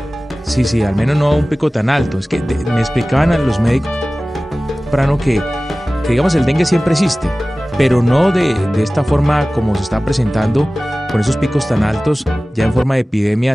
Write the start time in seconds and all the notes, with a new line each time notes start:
Already playing: G1 D3
0.00 D4 D5
0.13 high conga, low agogo
0.30 F#3 F#4 G4, cowbell, high conga
0.47 D2 D3 D4 D5, high conga, low agogo
0.64 cowbell, high conga, low agogo
0.80 G3 F#4 G4, high conga, low agogo
0.97 D2, cowbell, high conga
1.15 D3 D4 D5, cowbell, high conga, low agogo
1.31 D2 C4 D4 F#4, cowbell, high conga, high timbale
1.98 D2 C4 D4 F#4, cowbell, high conga, high timbale
2.32 D2 C4 D4 F#4, cowbell, high conga, high timbale
2.48 D2 C4 D4 F#4, cowbell, high conga, high timbale
2.65 D3 D4 D5 F#5, cowbell, high conga, low agogo
2.83 high conga, low agogo
2.99 G3 G4 G5, cowbell, high conga
3.16 D2 D3 D4 C5 D5 E5, high conga, low agogo
3.33 B4 D5, cowbell, high conga, low agogo
3.50 F#3 F#4 F#5, high conga, low agogo
3.67 D2 D4 D5 D6, cowbell, high conga
3.84 A3 A4 D5 A5, cowbell, high conga, low agogo
4.01 D3 D4 D5, cowbell, high conga, low agogo
4.18 F#3 F#4 A4 F#5, high conga
4.35 cowbell, high conga, low agogo
4.51 D2 A3 A4 A5, high conga, low agogo
4.68 cowbell, high conga, low agogo
4.86 D3 D4 D5, high conga
5.02 G1, cowbell, high conga, low timbale, low agogo
5.19 G3 G4 G5, cowbell, high conga
5.35 D3 D4 D5 F#5, cowbell, high conga, low agogo
5.53 high conga, low agogo
5.69 G3 G4 G5, cowbell, high conga
5.87 B1 D3 D4 C5 D5 E5, high conga, low agogo
6.04 B4 D5, cowbell, high conga, low agogo
6.21 F#3 F#4 D5 F#5, high conga, low agogo
6.37 D2 D4 D5 D6, cowbell, high conga, low timbale
6.54 A3 A4 A5, cowbell, high conga, low agogo
6.72 D3 D4 C5 D5 E5, cowbell, high conga, low agogo
6.88 F#3 F#4 F#5, high conga
7.05 cowbell, high conga, low agogo
7.22 A1 A3 A4 B4 D5 A5, high conga, low agogo
7.40 D5 F#5, cowbell, high conga, low agogo
7.56 D3 D4 C5 D5 E5, high conga
7.72 G1 A4 D5, cowbell, high conga, low agogo
7.89 G3 G4 G5, cowbell, high conga
8.07 D3 D4 D5 F#5, cowbell, high conga, low agogo
8.24 high conga, low agogo
8.41 G3 G4 G5, cowbell, high conga
8.57 G2 D3 D4 C5 D5 E5, low agogo
8.74 B4 D5, cowbell, high conga, low agogo
8.90 F#3 F#4 F#5, high conga, low agogo
9.07 D2 D4 D5 D6, cowbell, high conga
9.24 A3 A4 D5 A5, cowbell, high conga, low agogo
9.41 D3 D4 D5, cowbell, high conga, low agogo
9.59 F#3 F#4 A4 F#5, high conga
9.75 cowbell, high conga, low agogo
9.91 A1 A3 A4 A5, high conga, low agogo
10.08 cowbell, high conga, low agogo
10.26 D3 D4 D5, high conga
10.42 G1, cowbell, high conga, low agogo
10.59 G3 G4 G5, cowbell, high conga
10.76 D3 D4 D5 F#5, cowbell, high conga, low agogo
10.92 high conga, low agogo
11.09 G3 G4 G5, cowbell, high conga
11.26 D2 D3 D4 C5 D5 E5, high conga, low agogo
11.43 B4 D5, cowbell, high conga, low agogo
11.59 F#3 F#4 F#5, high conga, low agogo
11.76 D2 D4 D5 D6, cowbell, high conga
11.93 A3 A4 C5 E5 A5, cowbell, high conga, low agogo
12.26 D2 D4 F#4 A4 C5 D5 F#5, cowbell, high conga, high timbale
12.60 D2 D4 F#4 A4 C5 D5 F#5, cowbell, high conga, high timbale
12.76 D2 D4 F#4 A4 C5 D5 F#5, cowbell, high conga, high timbale